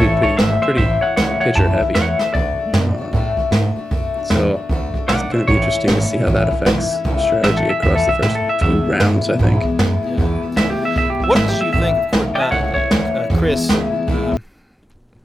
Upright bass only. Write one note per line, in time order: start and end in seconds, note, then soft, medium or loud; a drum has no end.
0.00 0.23 A1 medium
0.24 muted upright bass stroke medium
0.39 0.62 G#1 medium
0.63 muted upright bass stroke medium
0.78 1.01 A1 medium
1.01 muted upright bass stroke medium
1.18 1.41 C#2 loud
1.41 muted upright bass stroke medium
1.56 1.80 F#2 medium
1.81 muted upright bass stroke medium
1.95 2.19 E2 medium
2.19 muted upright bass stroke medium
2.34 2.57 D2 medium
2.58 muted upright bass stroke medium
2.73 2.97 F#2 loud
2.97 muted upright bass stroke medium
3.13 3.36 A2 medium
3.37 muted upright bass stroke medium
3.51 3.75 G#2 medium
3.76 muted upright bass stroke medium
3.91 4.14 F#2 medium
4.14 muted upright bass stroke soft
4.30 4.53 E2 medium
4.54 muted upright bass stroke medium
4.69 4.93 D2 medium
4.94 muted upright bass stroke medium
5.08 5.31 B1 medium
5.32 muted upright bass stroke medium
5.48 5.71 A1 medium
5.71 muted upright bass stroke medium
5.87 6.10 G#1 loud
6.10 muted upright bass stroke medium
6.27 6.50 A1 medium
6.51 muted upright bass stroke medium
6.66 6.89 B1 medium
6.89 muted upright bass stroke medium
7.05 7.28 C#2 medium
7.29 muted upright bass stroke medium
7.44 7.67 A1 loud
7.68 muted upright bass stroke medium
7.83 8.07 E2 medium
8.07 muted upright bass stroke medium
8.22 8.45 A2 medium
8.46 muted upright bass stroke medium
8.61 8.84 E2 medium
8.86 muted upright bass stroke medium
9.00 9.24 G2 loud
9.25 muted upright bass stroke medium
9.39 9.63 G#2 medium
9.63 muted upright bass stroke medium
9.78 10.02 F#2 medium
10.03 muted upright bass stroke medium
10.17 10.41 E2 medium
10.41 muted upright bass stroke medium
10.56 10.79 C#2 loud
10.80 muted upright bass stroke medium
10.96 11.18 B1 medium
11.34 11.58 G#1 medium
11.59 muted upright bass stroke medium
11.74 11.97 A1 loud
11.98 muted upright bass stroke medium
12.13 12.36 B1 loud
12.36 muted upright bass stroke medium
12.52 12.75 C#2 medium
12.76 muted upright bass stroke medium
12.91 13.14 D2 loud
13.15 muted upright bass stroke medium
13.30 13.53 E2 medium
13.54 muted upright bass stroke medium
13.69 13.92 C#2 loud
13.94 muted upright bass stroke medium
14.08 14.30 D2 medium